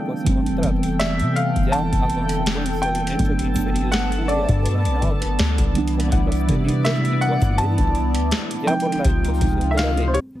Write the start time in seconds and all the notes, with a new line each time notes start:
Already playing: E3 G3 A3 C4 D4 A4 F5 G5 A5
0.24 F1 E3 G3 A3 A4 G5, kick, closed hi-hat
0.29 C4
0.46 closed hi-hat
0.61 F1 E3 G3 A3, kick, closed hi-hat
0.66 B3
0.83 closed hi-hat
0.99 D5 E5, snare, closed hi-hat
1.20 C3, closed hi-hat
1.36 F5, closed hi-hat
1.56 F1, kick, closed hi-hat
1.72 A5, closed hi-hat
1.93 F1, kick, closed hi-hat
2.10 closed hi-hat
2.29 closed hi-hat
2.46 snare, closed hi-hat
2.66 closed hi-hat
2.82 G5, closed hi-hat
2.95 closed hi-hat
3.07 closed hi-hat
3.17 G1 F#3 A3 B3 A5, kick, closed hi-hat
3.22 D4
3.39 closed hi-hat
3.54 G1 F#3 A3 B3, kick, closed hi-hat
3.58 D4
3.76 closed hi-hat
3.92 F#5, snare, closed hi-hat
4.12 closed hi-hat
4.28 A4 D5, closed hi-hat
4.49 G2, kick, closed hi-hat
4.66 closed hi-hat
4.85 B1, closed hi-hat
5.02 G1, kick, closed hi-hat
5.22 closed hi-hat
5.39 D2 D5, snare, closed hi-hat
5.58 C2, kick, closed hi-hat
5.73 D3 G3 B3 E4 D5, closed hi-hat, open hi-hat
5.78 E3 D4
5.88 closed hi-hat
6.00 closed hi-hat
6.12 C2 F#5, kick, closed hi-hat
6.32 closed hi-hat
6.47 C3 E3 G3 B3, kick, closed hi-hat
6.51 D4
6.69 closed hi-hat
6.85 E5, snare, closed hi-hat
7.05 closed hi-hat
7.21 F#5, closed hi-hat
7.41 G2, kick, closed hi-hat
7.58 D5 A5, closed hi-hat
7.78 C2, kick, closed hi-hat
7.95 closed hi-hat
8.15 D2, closed hi-hat
8.31 snare, closed hi-hat
8.51 closed hi-hat
8.66 C3 F3 G#3 C4 D#4 F4 G5, closed hi-hat
8.71 D#4
8.80 closed hi-hat
8.92 closed hi-hat
9.05 C#2, kick, closed hi-hat
9.25 closed hi-hat
9.39 C#2 C3 F3 G#3, kick, closed hi-hat
9.44 D#4
9.61 closed hi-hat
9.71 E5
9.77 F5, snare, closed hi-hat
9.97 closed hi-hat
10.08 C5
10.14 G4 C#5, closed hi-hat